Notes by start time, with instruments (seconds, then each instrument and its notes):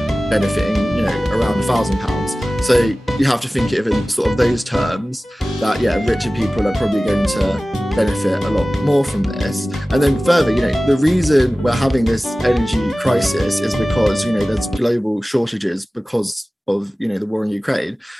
Already playing: fingered electric bass D2
0.08 fingered electric bass G1, tine electric piano E3 A3 B3 D4 G4, soprano saxophone E5, kick, cross-stick, ride
0.26 fingered electric bass G1
0.41 soprano saxophone D5, cross-stick, ride
0.59 kick, ride, high conga
0.74 tine electric piano E3 A3 B3 D4 E4, muted fingered electric bass stroke, kick, cross-stick, ride, low conga
0.91 fingered electric bass E1, high conga
1.07 fingered electric bass G1, soprano saxophone B4, cross-stick, ride, low conga
1.26 kick, ride
1.40 fingered electric bass D2, tine electric piano E3 A3 B3 D4 G4, kick, cross-stick, ride
1.58 fingered electric bass B1
1.75 soprano saxophone A4, cross-stick, ride, low conga
1.92 kick, ride
2.06 fingered electric bass G1, tine electric piano E3 A3 B3 D4 F#4, soprano saxophone A4, kick, cross-stick, ride, high conga
2.41 fingered electric bass G1, soprano saxophone B4, cross-stick, ride, low conga
2.58 kick, ride, high conga
2.74 fingered electric bass G1, tine electric piano G3 B3 D4, soprano saxophone B4, kick, snare, low conga
3.07 fingered electric bass G1, tine electric piano G3 B3 D4, soprano saxophone B4, kick, snare, low conga
3.58 fingered electric bass G1, tine electric piano G3 B3 D4, soprano saxophone B4, kick, snare, low conga
3.91 fingered electric bass G1, tine electric piano G3 B3 D4, soprano saxophone B4, kick, snare, low conga
4.25 fingered electric bass G1, tine electric piano G3 B3 D4, soprano saxophone B4, kick, low conga
4.40 fingered electric bass G1, tine electric piano G3 B3 D4, soprano saxophone B4, kick, snare, low conga
4.74 fingered electric bass G1, tine electric piano G3 B3 D4, soprano saxophone B4, kick, snare, low conga
5.40 fingered electric bass G1, tine electric piano G3 B3 D4 F#4 G4, kick, cross-stick, crash
5.58 closed hi-hat
5.74 fingered electric bass G1, cross-stick, closed hi-hat
5.92 soprano saxophone F5, kick, high conga
6.07 fingered electric bass G1, soprano saxophone F#5, kick, cross-stick, closed hi-hat
6.24 tine electric piano F#3 G3 B3 D4 F#4, soprano saxophone A4
6.40 fingered electric bass F#1, soprano saxophone D5, cross-stick, closed hi-hat, low conga
6.58 soprano saxophone F#5, kick
6.74 fingered electric bass G1, soprano saxophone E5, kick, cross-stick, closed hi-hat
6.91 tine electric piano F#3 G3 B3 D4 F#4, soprano saxophone D#5, muted fingered electric bass stroke, closed hi-hat
7.08 fingered electric bass F#1, soprano saxophone D5, cross-stick, closed hi-hat
7.25 soprano saxophone C5, muted fingered electric bass stroke, kick, high conga
7.41 fingered electric bass D2, soprano saxophone B4, kick, cross-stick, closed hi-hat
7.58 soprano saxophone G4, muted fingered electric bass stroke, closed hi-hat, high conga
7.73 fingered electric bass G2, tine electric piano G3 B3 D4 F#4 G4, soprano saxophone F#4, closed hi-hat, low conga
7.91 soprano saxophone A4, kick, cross-stick, high conga
8.08 fingered electric bass G2, soprano saxophone B4, kick, cross-stick, closed hi-hat
8.40 fingered electric bass G1, tine electric piano G3 B3 D4 F#4 G4, cross-stick, closed hi-hat
8.57 kick, closed hi-hat, high conga
8.74 fingered electric bass G2, kick, cross-stick, closed hi-hat
8.91 muted fingered electric bass stroke, closed hi-hat
9.07 fingered electric bass G1, cross-stick, closed hi-hat, low conga
9.24 tine electric piano F#3 G3 B3 D4 F#4, kick
9.40 fingered electric bass G2, kick, cross-stick, closed hi-hat
9.58 closed hi-hat
9.73 fingered electric bass G1, cross-stick, closed hi-hat
9.90 tine electric piano G3 B3 D4 F#4 G4, kick, closed hi-hat, high conga
10.07 fingered electric bass G1, kick, cross-stick, closed hi-hat
10.24 soprano saxophone C5, high conga
10.39 fingered electric bass B1, soprano saxophone D5, closed hi-hat
10.57 soprano saxophone D#5, kick, cross-stick, closed hi-hat, high conga
10.73 fingered electric bass G1, tine electric piano G3 B3 D4 F#4 G4, soprano saxophone E5, kick, cross-stick, closed hi-hat
10.91 closed hi-hat
11.06 fingered electric bass G1, cross-stick, closed hi-hat
11.24 kick, high conga
11.40 fingered electric bass G1, kick, cross-stick, closed hi-hat
11.58 tine electric piano F#3 G3 B3 D4 A4
11.72 fingered electric bass F#1, cross-stick, closed hi-hat, low conga
11.90 kick
12.06 fingered electric bass G1, kick, cross-stick, closed hi-hat
12.23 tine electric piano G3 B3 D4 F#4 G4, soprano saxophone D4, muted fingered electric bass stroke, closed hi-hat
12.39 fingered electric bass F#1, soprano saxophone F#4, cross-stick, closed hi-hat
12.57 soprano saxophone A4, kick, high conga
12.73 fingered electric bass D2, soprano saxophone B4, kick, cross-stick, closed hi-hat
12.90 soprano saxophone D5, muted fingered electric bass stroke, closed hi-hat, high conga
13.05 fingered electric bass G2, tine electric piano G3 B3 D4 F#4 G4, soprano saxophone E5, closed hi-hat, low conga
13.23 soprano saxophone C#5, kick, cross-stick, high conga
13.39 fingered electric bass G2, soprano saxophone D5, kick, cross-stick, closed hi-hat, low conga
13.72 fingered electric bass G1, tine electric piano F#3 G3 B3 D4 F#4, cross-stick, closed hi-hat, low conga
13.90 kick, closed hi-hat, high conga
14.06 fingered electric bass G2, kick, cross-stick, closed hi-hat
14.23 muted fingered electric bass stroke, closed hi-hat, high conga
14.39 fingered electric bass G1, tine electric piano B4, cross-stick, closed hi-hat, low conga
14.56 tine electric piano F#3 G3 B3 D4 F#4, kick
14.73 fingered electric bass G2, tine electric piano D5, kick, snare